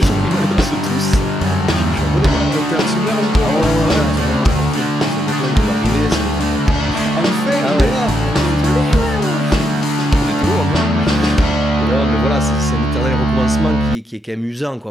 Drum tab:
CC |----------------|x---------------|----------------|x---------------|
HH |o-o-o-o-o-o-o-o-|--o-o-o-o-o-o-o-|o-o-o-o-o-o-o-o-|--o-o-o-o-o-o-o-|
SD |----o-------o---|----o--o----o---|----o--o----o---|----o--o----o---|
BD |o---o---o-------|o-------o-------|o-------o-------|o-------o-------|

CC |----------------|x---------------|
HH |o-o-o-o-o-o-----|----------------|
SD |----o--o----o-oo|----------------|
BD |o---o---o-------|o---------------|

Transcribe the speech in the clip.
Ils me connaissent tous. Je suis, abonné moi là-bas. T'es actionnaire un peu ah, ouais, ouais, C'est bon, parfait. Ah, ça me quoi, il me voit arriver, c'est. Enfin, ah, il est là Ah tiens, tu vas bien, ouais, On connaît tout le monde. Hein. Et non, mais voilà, c'est un éternel recommencement qui, qui est quand même usant, quoi,